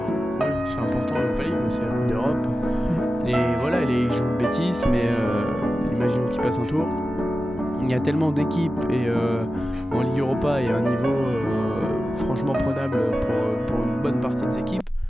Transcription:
0.00 0.45 C#2 soft
0.00 0.08 F#3 soft
0.00 0.08 A3 soft
0.00 0.09 E4 medium
0.00 0.45 B4 medium
0.00 0.42 C#5 medium
0.08 0.40 F#3 soft
0.08 0.40 A3 soft
0.08 0.40 E4 soft
0.41 0.78 F#2 medium
0.41 1.15 D#5 medium
0.82 1.14 A3 soft
0.82 1.14 B3 soft
0.82 1.14 D#4 soft
1.15 1.50 A3 soft
1.15 1.50 B3 soft
1.15 1.50 D#4 medium
1.15 2.98 B4 medium
1.52 1.85 A3 soft
1.52 1.86 B3 soft
1.52 1.86 D#4 soft
1.91 2.25 B2 medium
2.25 2.58 A3 soft
2.25 2.58 B3 soft
2.25 2.59 D#4 soft
2.63 2.96 A3 soft
2.63 2.95 B3 soft
2.63 2.96 D#4 medium
2.98 3.31 A3 soft
2.98 3.31 B3 soft
2.98 3.32 D#4 soft
3.33 3.71 E2 medium
3.33 4.46 E5 medium
3.72 4.06 G#3 soft
3.72 4.06 B3 soft
3.72 4.06 D4 soft
4.09 4.43 G#3 soft
4.09 4.43 B3 soft
4.09 4.44 D4 soft
4.43 4.81 G#3 soft
4.43 4.81 B3 soft
4.43 4.80 D4 soft
4.43 4.83 D5 medium
4.83 5.22 B2 soft
4.83 5.99 C#5 medium
5.23 5.58 G#3 soft
5.23 5.58 B3 soft
5.23 5.59 D4 soft
5.62 5.97 G#3 soft
5.62 5.97 B3 soft
5.62 5.97 D4 soft
6.00 6.36 G#3 soft
6.00 6.37 B3 soft
6.00 6.37 D4 soft
6.00 6.40 B4 medium
6.39 6.78 F#2 soft
6.39 8.76 A4 medium
6.78 7.14 F#3 soft
6.78 7.14 A3 soft
6.78 7.15 D4 soft
7.18 7.54 F#3 soft
7.18 7.54 A3 soft
7.18 7.54 D4 soft
7.58 7.93 F#3 soft
7.58 7.94 A3 soft
7.58 7.94 D4 soft
7.97 8.36 F#2 soft
8.38 8.73 F#3 soft
8.38 8.73 A3 soft
8.38 8.73 D4 soft
8.77 9.12 F#3 soft
8.77 9.12 A3 soft
8.77 9.13 D4 soft
9.15 9.51 F#3 soft
9.15 9.51 A3 soft
9.15 9.52 D4 soft
9.55 9.92 F#2 soft
9.91 10.28 F#3 soft
9.91 10.28 A3 soft
9.91 10.29 E4 soft
9.91 10.68 A4 medium
10.31 10.65 F#3 soft
10.31 10.66 A3 soft
10.31 10.66 E4 soft
10.67 11.03 F#3 soft
10.67 11.03 A3 soft
10.67 11.03 E4 soft
10.67 10.87 B4 medium
10.85 11.06 D5 medium
11.04 11.43 C#2 soft
11.04 12.57 C#5 medium
11.43 11.78 F#3 soft
11.43 11.78 A3 soft
11.43 11.79 E4 soft
11.82 12.17 F#3 soft
11.82 12.17 A3 soft
11.82 12.17 E4 soft
12.20 12.54 F#3 soft
12.20 12.55 A3 soft
12.20 12.55 E4 soft
12.54 12.94 F#2 medium
12.54 12.94 D#5 medium
12.92 13.29 A3 soft
12.92 13.29 B3 soft
12.92 13.29 D#4 soft
12.92 13.13 B4 medium
13.13 13.33 C#5 medium
13.29 13.66 A3 soft
13.29 13.66 B3 soft
13.29 13.66 D#4 soft
13.29 14.80 B4 medium
13.69 14.03 A3 soft
13.69 14.03 B3 soft
13.69 14.04 D#4 soft
14.05 14.42 B2 soft
14.41 14.75 A3 soft
14.41 14.76 B3 soft
14.41 14.76 D#4 soft

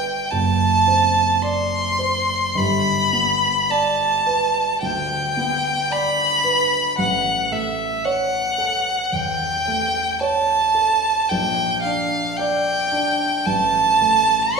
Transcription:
0.00 0.28 G1 soft
0.00 0.34 B3 soft
0.00 0.32 B4 soft
0.00 0.34 D5 soft
0.00 0.33 G5 medium
0.31 2.53 F#1 soft
0.31 1.44 A5 medium
0.88 1.76 C4 soft
1.42 2.33 D5 soft
1.42 2.58 C6 medium
1.99 2.57 C5 soft
2.55 4.78 G1 soft
2.55 3.72 B5 medium
3.13 4.04 B3 soft
3.70 4.60 D5 soft
3.70 4.81 A5 medium
4.26 5.16 B4 soft
4.82 5.71 D2 soft
4.82 5.93 G5 medium
5.37 6.24 B3 soft
5.91 6.77 D5 soft
5.91 6.98 B5 medium
6.44 6.98 B4 soft
6.98 9.09 A1 soft
6.98 7.54 F#5 medium
7.52 8.37 A3 soft
7.52 8.06 E5 medium
8.05 8.91 C#5 soft
8.05 9.14 F#5 medium
8.58 9.46 A4 soft
9.12 10.00 E2 soft
9.12 10.21 G5 medium
9.67 10.54 A3 soft
10.20 11.09 C#5 soft
10.20 11.30 A5 medium
10.75 11.31 A4 soft
11.29 13.43 A#1 soft
11.29 11.82 G5 medium
11.82 12.71 D4 soft
11.82 12.38 F5 medium
12.36 13.25 D5 soft
12.36 13.47 G5 medium
12.92 13.46 D4 soft
13.46 14.60 A1 soft
13.46 14.58 A5 medium
14.02 14.60 A3 soft
14.56 14.60 C#6 medium

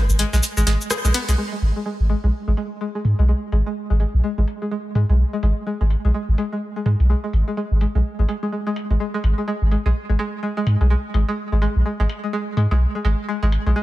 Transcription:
0.09 0.24 G#1 medium
0.09 shaker soft
0.19 0.25 G#3 medium
0.19 closed hi-hat medium
0.33 0.40 A#1 medium
0.33 0.35 G#3 medium
0.33 snare medium
0.33 shaker soft
0.43 closed hi-hat medium
0.43 shaker medium
0.57 0.63 G#1 medium
0.57 0.61 G#3 medium
0.57 shaker soft
0.67 0.76 G#1 medium
0.67 0.70 G#3 medium
0.67 snare medium
0.67 closed hi-hat medium
0.81 shaker soft
0.90 0.94 G#4 medium
0.90 cross-stick loud
0.90 snare soft
0.90 closed hi-hat medium
0.90 shaker medium
1.05 1.11 A#1 loud
1.05 1.07 G#3 medium
1.05 shaker soft
1.14 1.18 B3 loud
1.14 closed hi-hat medium
1.14 open hi-hat medium
1.29 1.35 B1 medium
1.29 1.31 G#3 medium
1.29 closed hi-hat soft
1.29 shaker soft
1.38 1.44 G#3 medium
1.52 1.54 G#3 medium
1.62 1.71 G#1 medium
1.62 closed hi-hat medium
1.76 1.80 G#3 medium
1.86 1.88 G#3 medium
2.00 2.14 G#1 medium
2.10 2.15 G#3 medium
2.10 closed hi-hat medium
2.24 2.30 A#1 medium
2.24 2.26 G#3 medium
2.48 2.54 G#1 medium
2.48 2.51 G#3 medium
2.57 2.59 G#3 medium
2.57 closed hi-hat medium
2.81 2.87 G#3 medium
2.95 2.97 G#3 medium
3.05 3.14 G#2 medium
3.05 closed hi-hat medium
3.19 3.33 B1 medium
3.19 3.23 G#3 medium
3.19 closed hi-hat soft
3.29 3.31 G#3 medium
3.52 3.62 G#1 medium
3.52 3.58 G#3 medium
3.52 closed hi-hat medium
3.67 3.69 G#3 medium
3.90 4.05 G#1 medium
3.90 3.94 G#3 medium
4.00 4.02 G#3 medium
4.00 closed hi-hat medium
4.14 4.21 A#1 medium
4.24 4.29 G#3 medium
4.38 4.44 G#1 medium
4.38 4.40 G#3 medium
4.48 closed hi-hat medium
4.62 4.66 G#3 medium
4.71 4.74 G#3 medium
4.95 5.05 G#2 medium
4.95 5.01 G#3 medium
4.95 closed hi-hat medium
5.10 5.24 B1 loud
5.10 5.12 G#3 medium
5.10 closed hi-hat soft
5.33 5.37 G#3 medium
5.43 5.52 G#1 medium
5.43 5.45 G#3 medium
5.43 closed hi-hat medium
5.67 5.72 G#3 medium
5.81 5.95 G#1 medium
5.81 5.83 G#3 medium
5.90 closed hi-hat medium
6.05 6.11 A#1 medium
6.05 6.09 G#3 medium
6.14 6.17 G#3 medium
6.29 6.35 G#1 medium
6.38 6.44 G#3 medium
6.38 closed hi-hat medium
6.52 6.54 G#3 medium
6.76 6.80 G#3 medium
6.86 6.95 G#2 medium
6.86 6.88 G#3 medium
6.86 closed hi-hat medium
7.00 7.14 B1 loud
7.00 closed hi-hat soft
7.10 7.15 G#3 medium
7.24 7.26 G#3 medium
7.33 7.43 G#1 medium
7.33 closed hi-hat medium
7.48 7.51 G#3 medium
7.57 7.59 G#3 medium
7.57 closed hi-hat soft
7.71 7.85 G#1 medium
7.81 7.87 G#3 medium
7.81 closed hi-hat medium
7.95 8.02 A#1 medium
7.95 7.97 G#3 medium
8.19 8.25 G#1 medium
8.19 8.23 G#3 medium
8.29 8.32 G#3 medium
8.29 closed hi-hat medium
8.43 8.47 G#3 medium
8.52 8.55 G#3 medium
8.67 8.69 G#3 loud
8.76 closed hi-hat medium
8.90 8.97 G#1 medium
8.90 8.93 G#3 medium
8.90 closed hi-hat soft
9.00 9.06 G#3 medium
9.14 9.16 G#3 medium
9.24 9.33 G#1 medium
9.24 closed hi-hat medium
9.38 9.42 G#3 medium
9.48 9.50 G#3 medium
9.62 9.76 G#1 medium
9.71 9.77 G#3 medium
9.71 closed hi-hat medium
9.86 9.92 A#1 medium
9.86 9.88 G#3 loud
10.10 10.16 G#1 medium
10.10 10.13 G#3 medium
10.19 10.21 G#3 loud
10.19 closed hi-hat medium
10.43 10.49 G#3 medium
10.57 10.59 G#3 loud
10.67 10.76 G#2 medium
10.67 closed hi-hat medium
10.81 10.95 B1 medium
10.81 10.85 G#3 medium
10.81 closed hi-hat soft
10.90 10.93 G#3 medium
11.14 11.24 G#1 medium
11.14 11.20 G#3 medium
11.14 closed hi-hat medium
11.29 11.31 G#3 medium
11.52 11.66 G#1 medium
11.52 11.56 G#3 medium
11.62 11.64 G#3 loud
11.62 closed hi-hat medium
11.76 11.82 A#1 medium
11.86 11.91 G#3 medium
12.00 12.06 G#1 medium
12.00 12.02 G#3 loud
12.09 closed hi-hat medium
12.24 12.28 G#3 medium
12.33 12.36 G#3 loud
12.57 12.66 G#2 medium
12.57 12.63 G#3 medium
12.57 closed hi-hat medium
12.71 12.85 B1 loud
12.71 12.73 G#3 loud
12.71 closed hi-hat soft
12.95 12.99 G#3 medium
13.05 13.14 G#1 medium
13.05 13.07 G#3 loud
13.05 closed hi-hat medium
13.29 13.34 G#3 medium
13.43 13.57 G#1 medium
13.43 13.45 G#3 loud
13.52 closed hi-hat medium
13.66 13.73 A#1 medium
13.66 13.70 G#3 medium
13.76 13.78 G#3 medium

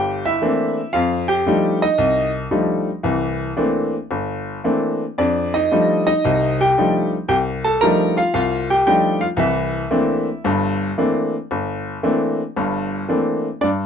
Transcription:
0.00 0.36 G1 medium
0.00 0.24 G4 medium
0.00 0.28 G5 loud
0.25 0.91 E4 medium
0.25 0.97 E5 medium
0.41 0.78 E3 soft
0.41 0.79 A3 soft
0.41 0.79 A#3 soft
0.41 0.79 C4 soft
0.41 0.79 D4 medium
0.93 1.40 F2 medium
0.93 1.26 F4 medium
0.93 1.29 F5 medium
1.28 1.77 G4 medium
1.28 1.82 G5 medium
1.46 1.83 F3 medium
1.46 1.83 G3 medium
1.46 1.83 A3 soft
1.46 1.84 D4 medium
1.46 1.82 D#4 medium
1.82 2.31 D#4 medium
1.82 2.31 D#5 medium
1.98 2.44 C2 medium
2.51 2.88 F3 medium
2.51 2.88 G3 soft
2.51 2.88 A3 soft
2.51 2.88 D4 soft
2.51 2.88 D#4 medium
3.03 3.50 C2 medium
3.03 3.50 E3 medium
3.57 3.94 E3 medium
3.57 3.95 A3 soft
3.57 3.95 A#3 soft
3.57 3.95 C4 soft
3.57 3.95 D4 medium
4.11 4.57 G1 medium
4.64 5.02 E3 soft
4.64 5.03 A3 soft
4.64 5.02 A#3 soft
4.64 5.03 C4 soft
4.64 5.03 D4 medium
5.18 5.65 F2 medium
5.18 5.52 D4 medium
5.18 5.55 D5 medium
5.54 5.71 D#4 medium
5.54 6.05 D#5 medium
5.71 6.09 F3 medium
5.71 6.09 G3 soft
5.71 6.09 A3 soft
5.71 6.09 D4 soft
5.71 6.05 D#4 medium
6.07 6.56 D#4 medium
6.07 6.56 D#5 medium
6.25 6.70 C2 medium
6.25 6.70 C3 medium
6.61 7.09 G4 medium
6.61 7.09 G5 medium
6.78 7.14 F3 medium
6.78 7.14 G3 soft
6.78 7.14 A3 soft
6.78 7.14 D4 soft
6.78 7.14 D#4 medium
7.28 7.74 C2 medium
7.28 7.37 G4 medium
7.28 7.37 G5 medium
7.64 7.81 A4 medium
7.64 7.82 A5 medium
7.81 8.18 F3 medium
7.81 8.19 G3 soft
7.81 8.19 A3 medium
7.81 8.19 D4 soft
7.81 8.19 D#4 medium
7.81 8.13 A#4 medium
7.81 8.17 A#5 loud
8.17 8.33 F4 medium
8.17 8.32 F5 medium
8.34 8.79 C2 medium
8.34 8.67 F4 medium
8.34 8.66 F5 medium
8.70 8.85 G4 medium
8.70 8.85 G5 medium
8.87 9.23 F3 medium
8.87 9.23 G3 soft
8.87 9.23 A3 soft
8.87 9.23 D4 soft
8.87 9.23 D#4 medium
8.87 9.19 G4 medium
8.87 9.22 G5 medium
9.21 9.27 F4 medium
9.21 9.26 F5 medium
9.37 9.83 C2 medium
9.37 9.83 E3 medium
9.37 10.93 E4 medium
9.37 10.93 E5 medium
9.91 10.28 E3 medium
9.91 10.28 A3 soft
9.91 10.27 A#3 medium
9.91 10.27 C4 medium
9.91 10.28 D4 medium
10.44 10.90 G1 medium
10.44 10.90 G2 medium
10.98 11.34 E3 medium
10.98 11.34 A3 soft
10.98 11.34 A#3 soft
10.98 11.34 C4 soft
10.98 11.34 D4 medium
11.51 11.96 G1 medium
12.03 12.40 E3 medium
12.03 12.40 A3 medium
12.03 12.40 A#3 soft
12.03 12.40 C4 soft
12.03 12.40 D4 medium
12.56 13.03 G1 medium
12.56 13.03 G2 medium
13.08 13.47 E3 soft
13.08 13.46 A3 soft
13.08 13.46 A#3 soft
13.08 13.47 C4 soft
13.08 13.47 D4 medium
13.61 13.85 G2 medium
13.61 13.69 D4 medium
13.61 13.69 D5 medium

